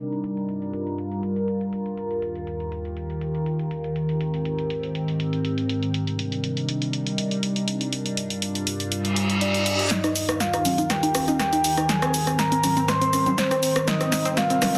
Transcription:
Already playing: ambient pad G3 D4 A#4
0.00 ambient pad G2 F4
0.12 closed hi-hat
0.24 closed hi-hat
0.37 closed hi-hat
0.49 closed hi-hat
0.62 closed hi-hat
0.73 closed hi-hat
0.87 closed hi-hat
0.98 closed hi-hat
1.11 closed hi-hat
1.23 closed hi-hat
1.36 closed hi-hat
1.48 closed hi-hat
1.61 closed hi-hat
1.73 closed hi-hat
1.86 closed hi-hat
1.97 ambient pad D#2 D#3 G4, closed hi-hat
2.11 closed hi-hat
2.22 closed hi-hat
2.35 closed hi-hat
2.47 closed hi-hat
2.60 closed hi-hat
2.72 closed hi-hat
2.85 closed hi-hat
2.97 closed hi-hat
3.10 closed hi-hat
3.21 closed hi-hat
3.35 closed hi-hat
3.46 closed hi-hat
3.59 closed hi-hat
3.71 closed hi-hat
3.84 closed hi-hat
3.96 ambient pad G#2 C4 G4, closed hi-hat
4.09 closed hi-hat
4.21 closed hi-hat
4.34 closed hi-hat
4.45 closed hi-hat
4.59 closed hi-hat
4.70 closed hi-hat
4.83 closed hi-hat
4.95 closed hi-hat
5.08 closed hi-hat
5.20 closed hi-hat
5.33 closed hi-hat
5.45 closed hi-hat
5.58 closed hi-hat
5.69 closed hi-hat
5.83 closed hi-hat
5.94 ambient pad C3 G3 D4 D#4, closed hi-hat
6.07 closed hi-hat
6.19 closed hi-hat
6.32 closed hi-hat
6.44 closed hi-hat
6.57 closed hi-hat
6.69 closed hi-hat
6.82 closed hi-hat
6.93 closed hi-hat
7.07 closed hi-hat
7.18 closed hi-hat
7.31 closed hi-hat
7.43 closed hi-hat
7.56 closed hi-hat
7.68 closed hi-hat
7.81 closed hi-hat
7.93 ambient pad G2 G3 F4, closed hi-hat
8.06 closed hi-hat
8.17 closed hi-hat
8.30 closed hi-hat
8.42 closed hi-hat
8.55 closed hi-hat
8.67 closed hi-hat
8.80 closed hi-hat
8.92 closed hi-hat, reverse cymbal
9.05 closed hi-hat
9.16 closed hi-hat
9.30 closed hi-hat
9.41 soft synth lead D5, closed hi-hat
9.54 closed hi-hat
9.66 closed hi-hat
9.79 closed hi-hat
9.91 ambient pad D#2 D#3 F4 G4 A#4, soft synth lead D#5, snare, closed hi-hat, low conga, shaker
10.04 synth pluck D#4, cross-stick, closed hi-hat, shaker
10.16 open hi-hat, shaker
10.29 synth pluck D#4, cross-stick, closed hi-hat, shaker
10.40 soft synth lead F5, snare, closed hi-hat, shaker
10.53 synth pluck D#4, cross-stick, closed hi-hat, shaker
10.65 open hi-hat, high conga, low conga, shaker
10.78 synth pluck D#4, closed hi-hat, shaker
10.90 soft synth lead G5, cross-stick, snare, closed hi-hat, shaker
11.03 synth pluck D#4, closed hi-hat, shaker
11.15 cross-stick, open hi-hat, high conga, shaker
11.28 synth pluck D#4, closed hi-hat, high conga, shaker
11.39 soft synth lead G5, cross-stick, snare, closed hi-hat, shaker
11.53 synth pluck D#4, closed hi-hat, shaker
11.64 open hi-hat, shaker
11.77 synth pluck D#4, cross-stick, closed hi-hat, shaker
11.89 ambient pad G#2 G3 C4, soft synth lead G#5, snare, closed hi-hat, low conga, shaker
12.02 synth pluck C4, cross-stick, closed hi-hat, shaker
12.14 open hi-hat, shaker
12.27 synth pluck C4, cross-stick, closed hi-hat, shaker
12.39 soft synth lead A#5, snare, closed hi-hat, shaker
12.52 synth pluck C4, closed hi-hat, shaker
12.64 cross-stick, open hi-hat, high conga, low conga, shaker
12.77 synth pluck C4, closed hi-hat, shaker
12.88 soft synth lead C6, cross-stick, snare, closed hi-hat, shaker
13.01 synth pluck C4, closed hi-hat, shaker
13.13 cross-stick, open hi-hat, high conga, shaker
13.26 synth pluck C4, closed hi-hat, high conga, low conga, shaker
13.38 soft synth lead C5, snare, closed hi-hat, shaker
13.51 synth pluck C4, cross-stick, closed hi-hat, shaker
13.63 open hi-hat, shaker
13.76 synth pluck C4, cross-stick, closed hi-hat, shaker
13.88 ambient pad C3 G3 C4 D#4 A#4, soft synth lead D#5, snare, closed hi-hat, low conga, shaker
14.01 synth pluck C4, cross-stick, closed hi-hat, shaker
14.12 snare, open hi-hat, shaker
14.25 synth pluck C4, closed hi-hat, shaker
14.37 soft synth lead F5, cross-stick, snare, closed hi-hat, shaker
14.50 synth pluck C4, closed hi-hat, shaker
14.62 cross-stick, snare, open hi-hat, high conga, low conga, shaker

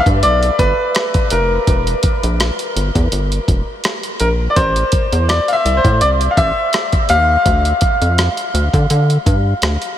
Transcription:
0.06 analog synth bass G2, kick, closed hi-hat
0.23 analog synth bass B1, grand piano D5, closed hi-hat
0.43 closed hi-hat
0.59 analog synth bass G1, grand piano B4, kick, closed hi-hat
0.95 cross-stick, closed hi-hat
1.14 kick, closed hi-hat
1.30 analog synth bass F1, grand piano A#4, closed hi-hat
1.67 analog synth bass E1, kick, closed hi-hat
1.87 closed hi-hat
2.03 kick, closed hi-hat
2.23 analog synth bass A#1, closed hi-hat
2.40 cross-stick, closed hi-hat
2.59 closed hi-hat
2.76 analog synth bass G1, closed hi-hat
2.95 analog synth bass E2, kick, closed hi-hat
3.12 analog synth bass G1, closed hi-hat
3.32 closed hi-hat
3.48 analog synth bass E1, kick, closed hi-hat
3.84 cross-stick, closed hi-hat
4.03 closed hi-hat
4.20 analog synth bass A#1, grand piano A#4, closed hi-hat
4.50 grand piano D5
4.56 analog synth bass A1, grand piano C5, kick, closed hi-hat
4.76 closed hi-hat
4.92 kick, closed hi-hat
5.12 analog synth bass E2, closed hi-hat
5.29 grand piano D5, cross-stick, closed hi-hat
5.48 grand piano F5, closed hi-hat
5.53 grand piano E5
5.65 analog synth bass C2, closed hi-hat
5.77 grand piano C5
5.84 analog synth bass A2, kick, closed hi-hat
6.01 analog synth bass C2, grand piano D5, closed hi-hat
6.21 closed hi-hat
6.31 grand piano F5
6.37 analog synth bass A1, grand piano E5, kick, closed hi-hat
6.73 cross-stick, closed hi-hat
6.92 kick, closed hi-hat
7.09 analog synth bass D#2, grand piano F5, closed hi-hat
7.46 analog synth bass D2, kick, closed hi-hat
7.65 closed hi-hat
7.81 kick, closed hi-hat
8.02 analog synth bass F2, closed hi-hat
8.18 cross-stick, closed hi-hat
8.37 closed hi-hat
8.54 analog synth bass D2, closed hi-hat
8.74 analog synth bass D3, kick, closed hi-hat
8.90 analog synth bass D3, closed hi-hat
9.10 closed hi-hat
9.26 analog synth bass G2, kick, closed hi-hat
9.62 analog synth bass D2, cross-stick, closed hi-hat
9.82 closed hi-hat

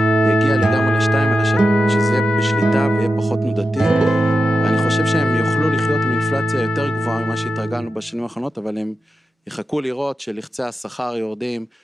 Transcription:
Already playing: nylon-string guitar A2 A3 E4, oboe A4
0.56 oboe A4
0.63 nylon-string guitar A2, oboe G#4
1.57 nylon-string guitar G#3, oboe B4
2.62 nylon-string guitar G#3 E4
3.77 nylon-string guitar A2, oboe A4
3.84 nylon-string guitar E3
3.90 nylon-string guitar C4
3.96 nylon-string guitar E4
4.01 nylon-string guitar A4
4.07 nylon-string guitar C5

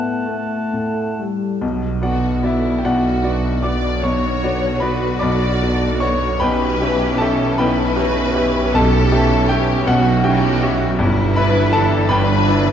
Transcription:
Already playing: grand piano A2 A3, bassoon A3, french horn section B3, clarinet D5, oboe F#5, flute A5
0.26 grand piano A3, french horn section A3
0.73 grand piano A2
1.19 french horn section G3, grand piano A3
1.61 grand piano B1 B2, double bass section B1, tuba B1
2.02 viola section D3 B3, grand piano B3 F#4 D5 F#5, violin section F#4
2.43 grand piano B3 E4 F#4 D5 E5, violin section E4
2.79 grand piano G5
2.83 tuba B1, double bass section B1, grand piano B1 B2 F#4 D5 F#5, violin section F#4
3.23 viola section D3 B3, grand piano B3 F#4 D5
3.62 grand piano B3 F#4 D5 D6, violin section D5
4.02 tuba B1, double bass section B1, grand piano B1 B2 C#5 C#6, cello section F#4, violin section C#5
4.41 viola section D3 B3, grand piano B3 F#4 D5
4.80 grand piano B3 F#4 B4 D5 B5, violin section B4
5.19 tuba B1, double bass section B1, grand piano B1 B2 D5 B5 D6, violin section D5
5.62 viola section D3 B3, grand piano B3 F#4 D5
6.00 grand piano B3 F#4 C#5 D5 C#6, violin section C#5
6.40 tuba B1, grand piano B1 B2 B4 G5 B5, double bass section B1, viola section E3 C#4, cello section G4, violin section B4
6.81 viola section E3 C#4, grand piano C#4 G4 E5
7.18 grand piano C#4 G4 A4 E5 A5, violin section A4
7.58 tuba B1, double bass section B1, grand piano B1 B2 B4 G5 B5, cello section E4, violin section B4
7.96 viola section E3 C#4, grand piano C#4 G4 E5, cello section F#4
8.35 grand piano C#4 G4 E5, cello section G4
8.74 grand piano B1 B2 A4 A5, double bass section B1, tuba B1, violin section A4
9.12 viola section E3 C#4, grand piano C#4 G4 E5
9.49 grand piano C#4 G4 E5 G5, violin section G4
9.87 grand piano B1 B2 F#4 F#5, double bass section B1, tuba B1, violin section F#4, cello section F#4
10.23 viola section E3 C#4, grand piano C#4 G4 E5 G5, violin section G4
10.62 grand piano C#4 G4 E5
10.99 grand piano G1 G2, tuba G1, double bass section G1, cello section E4
11.36 viola section E3 D4, grand piano D4 E4 B4 E5 B5, violin section B4
11.72 grand piano D4 E4 A4 E5 A5, violin section A4
12.09 double bass section G1, grand piano G1 G2 B4 G5 B5, tuba G1, cello section D4, violin section B4
12.47 viola section E3 D4, grand piano D4 E4 E5

